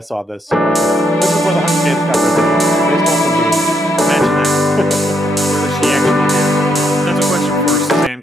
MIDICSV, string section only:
0, 0, Header, 1, 2, 480
1, 0, Start_track
1, 0, Key_signature, 2, "major"
1, 0, Tempo, 461538
1, 545, Time_signature, 4, 2, 24, 8
1, 8388, End_track
2, 0, Start_track
2, 0, Title_t, "String section"
2, 0, Program_c, 0, 48
2, 545, Note_on_c, 0, 52, 68
2, 545, Note_on_c, 0, 54, 62
2, 545, Note_on_c, 0, 62, 73
2, 2446, Note_off_c, 0, 62, 0
2, 2465, Note_on_c, 0, 64, 75
2, 4347, Note_off_c, 0, 52, 0
2, 4347, Note_off_c, 0, 54, 0
2, 4366, Note_off_c, 0, 64, 0
2, 4383, Note_on_c, 0, 43, 69
2, 4384, Note_on_c, 0, 50, 62
2, 4384, Note_on_c, 0, 59, 77
2, 8186, Note_off_c, 0, 43, 0
2, 8186, Note_off_c, 0, 50, 0
2, 8186, Note_off_c, 0, 59, 0
2, 8225, Note_on_c, 0, 52, 71
2, 8225, Note_on_c, 0, 62, 79
2, 8226, Note_on_c, 0, 54, 66
2, 8388, Note_off_c, 0, 52, 0
2, 8388, Note_off_c, 0, 54, 0
2, 8388, Note_off_c, 0, 62, 0
2, 8388, End_track
0, 0, End_of_file